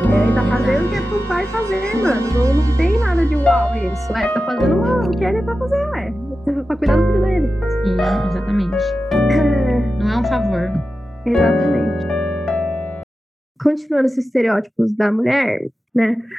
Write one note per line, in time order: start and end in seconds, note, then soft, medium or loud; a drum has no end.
0.00 2.27 G#1 medium
0.00 4.58 F#3 soft
0.00 1.92 A#3 soft
0.00 4.55 F#4 medium
0.00 3.43 C5 medium
0.07 4.57 C4 medium
0.07 1.94 C4 soft
0.07 4.57 A#4 medium
0.11 4.60 D#4 medium
1.93 4.59 A#3 soft
1.93 4.62 C4 soft
2.30 4.17 C2 medium
3.46 4.24 F5 medium
4.22 4.57 D#5 medium
4.22 muted upright bass stroke soft
4.58 6.82 C#2 medium
4.58 9.12 C3 soft
4.58 9.11 F3 soft
4.58 9.12 A#3 soft
4.58 9.12 D#4 soft
4.58 4.61 C5 medium
4.58 6.43 C#5 medium
6.86 9.08 G#1 medium
6.86 9.12 G#3 soft
6.86 9.13 F4 soft
6.86 7.64 C5 medium
7.62 7.97 A#4 medium
7.99 8.69 D#5 medium
8.72 9.13 C#5 medium
9.11 11.32 B1 medium
9.11 11.33 F#3 soft
9.11 11.36 A3 soft
9.11 11.36 B3 soft
9.11 11.37 D4 soft
9.11 10.27 D5 medium
10.24 11.39 E5 medium
11.35 13.03 E2 medium
11.35 13.03 F#3 medium
11.35 13.03 G#3 soft
11.35 13.03 B3 soft
11.35 12.11 C#5 medium
11.39 13.03 D4 medium
12.10 12.49 D5 medium
12.48 13.03 E5 medium